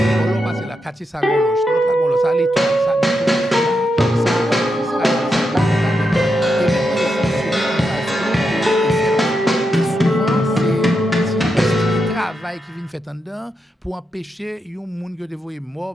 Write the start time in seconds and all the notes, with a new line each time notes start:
Already playing: A2 G3 B3 C#4 F#4 G4 B4 C#5 F#5
1.23 A4
1.67 B4
2.56 C#5, snare
3.03 snare
3.27 snare
3.51 A#4, snare
3.98 A#2 C4 D4 G#4 C5 D5, kick, snare
4.26 snare
4.49 G#4 C5 D5, snare
5.02 G#4 C5 E5, snare
5.32 snare
5.54 A1 D3 G#3 C#4 G4 F#5, kick, crash
5.59 C5 B5
6.13 G3 A3 C#4 C5, kick, crash
6.42 crash
6.68 kick, crash
6.96 crash
7.23 kick, crash
7.52 crash
7.79 kick, crash
8.07 crash
8.34 kick, crash
8.62 crash
8.66 A4
8.90 kick, crash
9.19 G4, snare
9.47 snare
9.73 high tom
10.00 high tom
10.06 A3
10.27 mid tom
10.56 mid tom
10.84 mid tom
11.12 mid tom
11.40 floor tom
11.55 A1 G3 B3 C#4 F#4 G4 B4 F#5, kick, snare, crash
11.60 A3